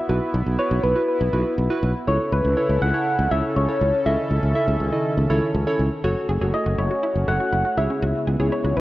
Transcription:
Already playing: analog synth pad B3 E4 F#4, soft synth lead E5
0.09 fretless electric bass B1, synth keys E4 F#4 B4
0.34 fretless electric bass B1
0.46 fretless electric bass B1
0.59 synth keys E4 F#4 B4, soft synth lead C#5
0.71 fretless electric bass B1
0.83 fretless electric bass B1, soft synth lead B4
0.96 synth keys E4 F#4 B4
1.08 soft synth lead B4
1.21 fretless electric bass B1
1.33 fretless electric bass B1, synth keys E4 F#4 B4
1.58 fretless electric bass B1
1.70 synth keys E4 F#4 B4
1.83 fretless electric bass B1
2.07 fretless electric bass C#2, analog synth pad C#3 C#4 E4 A4, synth keys E4 A4 C#5, soft synth lead C#5
2.32 fretless electric bass C#2, soft synth lead B4
2.45 fretless electric bass C#2
2.57 synth keys E4 A4 C#5
2.69 fretless electric bass C#2
2.82 fretless electric bass C#2, soft synth lead F#5
2.94 synth keys E4 A4 C#5
3.19 fretless electric bass C#2
3.31 fretless electric bass C#2, synth keys E4 A4 C#5, soft synth lead E5
3.56 fretless electric bass C#2, soft synth lead C#5
3.68 synth keys E4 A4 C#5
3.81 fretless electric bass C#2
4.06 fretless electric bass C#2, analog synth pad D#3, synth keys E4 A4 D#5, soft synth lead E5
4.31 fretless electric bass C#2
4.43 fretless electric bass C#2
4.55 synth keys E4 A4 E5, soft synth lead E5
4.68 fretless electric bass C#2
4.80 fretless electric bass C#2
4.92 synth keys E4 A4 D#5
5.17 fretless electric bass C#2
5.30 fretless electric bass C#2, synth keys E4 A4 C#5
5.54 fretless electric bass C#2
5.67 synth keys E4 A4 C#5
5.79 fretless electric bass C#2
6.04 fretless electric bass F#1, analog synth pad A3 C#4 F#4, synth keys F#4 A4 C#5, synth arpeggio sound F#4
6.29 fretless electric bass F#1, synth arpeggio sound G#4
6.41 fretless electric bass F#1, synth keys F#4 A4 C#5, synth arpeggio sound G#4
6.54 synth arpeggio sound E4, soft synth lead D#5
6.66 fretless electric bass F#1, synth arpeggio sound F#4
6.78 fretless electric bass F#1, synth arpeggio sound E4, soft synth lead C#5
6.91 synth arpeggio sound F#4
7.03 synth arpeggio sound E4
7.16 fretless electric bass F#1
7.28 fretless electric bass F#1, synth arpeggio sound E4, synth keys F#4 A4 C#5, soft synth lead F#5
7.40 synth arpeggio sound F#4
7.53 fretless electric bass F#1, synth arpeggio sound E4
7.65 synth arpeggio sound F#4
7.78 fretless electric bass C#2, analog synth pad C#3 G#3 B3 E4, synth arpeggio sound E4, synth keys E4 G#4 C#5, soft synth lead E5
7.90 synth arpeggio sound C#4
8.02 fretless electric bass C#2, synth arpeggio sound F#4
8.27 fretless electric bass C#2, synth arpeggio sound G#4
8.40 fretless electric bass C#2, synth keys E4 G#4 C#5, synth arpeggio sound G#4
8.52 synth arpeggio sound E4, soft synth lead C#5
8.64 fretless electric bass C#2, synth arpeggio sound F#4
8.77 fretless electric bass C#2, synth arpeggio sound E4, soft synth lead B4

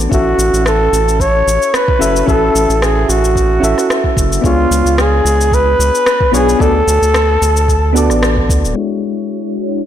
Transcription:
Already playing: synth keys B3 D4 F#4 A4 D5
0.00 cabasa
0.09 analog synth bass A1, synth keys C#4 E4 F#4 A4, kick, cabasa
0.13 flugelhorn F#4, synth keys E5
0.38 analog synth bass A1, cabasa
0.53 analog synth bass A1, cabasa
0.66 flugelhorn A4, cross-stick, cabasa
0.92 analog synth bass A1, cabasa
1.09 cabasa
1.20 flugelhorn C#5, kick, cabasa
1.47 analog synth bass A1, cabasa
1.62 cabasa
1.74 flugelhorn B4, cross-stick, cabasa
1.88 kick
1.99 analog synth bass F#1, synth keys C#4 E4 F#4 A4 E5, cabasa
2.16 cabasa
2.26 analog synth bass A1, synth keys C#4 E4 F#4 A4 E5, flugelhorn A4, kick, cabasa
2.55 analog synth bass A1, cabasa
2.69 analog synth bass A1, cabasa
2.82 flugelhorn G#4, cross-stick, cabasa
3.09 analog synth bass A1, flugelhorn F#4, cabasa
3.25 cabasa
3.36 kick, cabasa
3.60 analog synth bass A1, synth keys C#4 E4 F#4 A4
3.64 synth keys E5, cabasa
3.78 cross-stick, cabasa
3.90 cross-stick, cabasa
4.04 kick
4.17 analog synth bass F#1, kick, cabasa
4.32 cabasa
4.41 analog synth bass C#2, synth keys B3 D4 F4 G#4, flugelhorn F4, kick, cabasa
4.46 synth keys C#5
4.71 analog synth bass C#2, cabasa
4.85 analog synth bass C#2, cabasa
4.98 flugelhorn G#4, cross-stick, cabasa
5.25 analog synth bass C#2, cabasa
5.41 cabasa
5.52 flugelhorn B4, kick, cabasa
5.79 analog synth bass C#2, cabasa
5.95 cabasa
6.06 cross-stick, cabasa
6.21 kick
6.32 analog synth bass B1, synth keys B3 D4 F4 G#4 C#5, flugelhorn G#4, cabasa
6.49 cabasa
6.59 analog synth bass D2, synth keys B3 D4 F#4 A4 D5, flugelhorn A4, kick, cabasa
6.87 analog synth bass D2, cabasa
7.02 analog synth bass D2, cabasa
7.14 cross-stick, cabasa
7.42 analog synth bass D2, cabasa
7.57 cabasa
7.68 kick, cabasa
7.93 synth keys B3 D4 F#4 A4, cabasa
7.98 synth keys D5
8.10 analog synth bass A1, cross-stick, cabasa
8.23 cross-stick, cabasa
8.37 kick
8.49 analog synth bass D2, kick, cabasa
8.64 analog synth bass D1, cabasa
8.74 synth keys G#3 D4 E4 F#4, ambient pad G#3 D4 E4 F#4 C#5
9.04 cabasa
9.58 cabasa

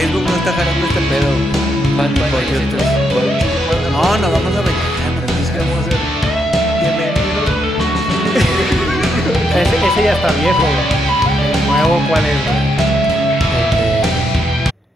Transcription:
Already playing: fingered electric bass E1, distorted electric guitar E2 B2, tonewheel organ E3 B3 F#5, lead electric guitar D4
0.26 fingered electric bass B1, distorted electric guitar E2 B2, lead electric guitar E4, snare, crash
0.58 fingered electric bass C#2, distorted electric guitar C#3 G#3 C#4, tonewheel organ C#4 G#4 C#5, crash
0.90 fingered electric bass C#2, distorted electric guitar C#3 G#3 C#4, kick, crash
1.22 fingered electric bass C#2, distorted electric guitar C#3 G#3, kick, crash
1.52 fingered electric bass C#2, distorted electric guitar C#3 G#3, snare, crash
1.84 fingered electric bass C#3, distorted electric guitar C#3 G#3, kick, crash
2.16 fingered electric bass C#2, distorted electric guitar C#3 G#3 C#4, kick, crash
2.47 fingered electric bass C#2, distorted electric guitar C#3 G#3, crash
2.79 fingered electric bass C#2, distorted electric guitar C#3 G#3, lead electric guitar E5, snare, crash
2.96 lead electric guitar C#5
3.10 fingered electric bass F#2, distorted electric guitar C#3 G#3, lead electric guitar B4, crash
3.27 lead electric guitar E5
3.40 fingered electric bass E1, distorted electric guitar E2 B2 E3, tonewheel organ E4 B4 F#5, lead electric guitar C#5, kick, crash
3.57 lead electric guitar B4
3.72 fingered electric bass E1, distorted electric guitar E2 B2, lead electric guitar G#4, kick, crash
4.03 fingered electric bass E1, distorted electric guitar E2 B2, snare, crash
4.35 distorted electric guitar E2 B2, fingered electric bass E2, kick, crash
4.52 snare
4.65 fingered electric bass E1, distorted electric guitar E2 B2 E3, kick, crash
4.97 fingered electric bass E1, distorted electric guitar E2 B2, crash
5.28 fingered electric bass E1, distorted electric guitar E2 B2, snare, crash
5.59 fingered electric bass C#2, distorted electric guitar E2 B2, crash
5.91 fingered electric bass D2, distorted electric guitar D3 A3 D4, tonewheel organ D4 A4 E5, kick, crash
6.22 fingered electric bass D2, distorted electric guitar D3 A3, lead electric guitar E5, kick, crash
6.53 fingered electric bass D2, distorted electric guitar D3 A3, snare, crash
6.84 fingered electric bass D3, distorted electric guitar D3 A3, crash
7.10 lead electric guitar D5
7.15 fingered electric bass D2, distorted electric guitar D3 A3 D4, kick, crash
7.46 fingered electric bass D2, distorted electric guitar D3 A3, lead electric guitar B4, kick, crash
7.63 lead electric guitar A4
7.78 fingered electric bass D2, distorted electric guitar D3 A3, lead electric guitar F#4, snare
7.95 snare
8.08 fingered electric bass F#2, distorted electric guitar D3 A3, snare
8.25 snare
8.41 fingered electric bass E1, distorted electric guitar E2 B2 E3, tonewheel organ E4 B4 F#5, kick, splash, crash
8.72 fingered electric bass E1, distorted electric guitar E2 B2, kick, snare, crash
9.02 fingered electric bass E1, distorted electric guitar E2 B2, snare, crash
9.34 distorted electric guitar E2 B2 E3, fingered electric bass E2, lead electric guitar G5, kick, crash
9.51 lead electric guitar D5
9.65 fingered electric bass E1, distorted electric guitar E2 B2 E3, lead electric guitar G5, kick, crash
9.82 lead electric guitar B5
9.96 fingered electric bass E1, distorted electric guitar E2 B2, lead electric guitar G5, crash
10.12 lead electric guitar D5
10.27 fingered electric bass E1, distorted electric guitar E2 B2, lead electric guitar G5, snare, crash
10.45 lead electric guitar B5
10.58 fingered electric bass C#2, distorted electric guitar C#3 G#3 C#4, tonewheel organ C#4 G#4 C#5, crash
10.62 lead electric guitar G5
10.78 lead electric guitar D5
10.90 fingered electric bass C#2, distorted electric guitar C#3 G#3 C#4, kick, crash
10.94 lead electric guitar G5
11.09 lead electric guitar B5
11.22 fingered electric bass C#2, distorted electric guitar C#3 G#3, lead electric guitar G5, kick, crash
11.38 lead electric guitar D5
11.53 fingered electric bass C#2, distorted electric guitar C#3 G#3 C#4, lead electric guitar G5, snare, crash
11.69 lead electric guitar B5
11.84 distorted electric guitar C#3 G#3, fingered electric bass C#3, lead electric guitar G#5, kick, crash
12.15 fingered electric bass C#2, distorted electric guitar C#3 G#3 C#4, kick, crash
12.46 fingered electric bass C#2, distorted electric guitar C#3 G#3, lead electric guitar G5, crash
12.78 fingered electric bass C#2, distorted electric guitar C#3 G#3, lead electric guitar E5, snare, crash
13.09 fingered electric bass F#2, distorted electric guitar C#3 G#3, crash
13.40 fingered electric bass E1, distorted electric guitar E2 B2 E3, tonewheel organ E4 B4 E5, kick, crash
13.71 fingered electric bass E1, distorted electric guitar E2 B2, lead electric guitar E5, kick, crash
14.02 fingered electric bass E1, distorted electric guitar E2 B2, lead electric guitar G5, snare, crash
14.34 fingered electric bass E2, distorted electric guitar E2 B2 E3, kick, crash
14.66 fingered electric bass E1, distorted electric guitar E2 B2 E3, kick, crash

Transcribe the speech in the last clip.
Facebook no está jalando este pedo, güey. ¿Cuál, Ni cuál por bailecitos? ¿Cuál? Sí, sí, ¿cuál? No, no vamos a bailar nomás. Entonces, ¿qué vamos a hacer? Bienvenido. ¿Qué les Ese, ese ya está viejo, güey. El nuevo, ¿cuál es, güey? El de...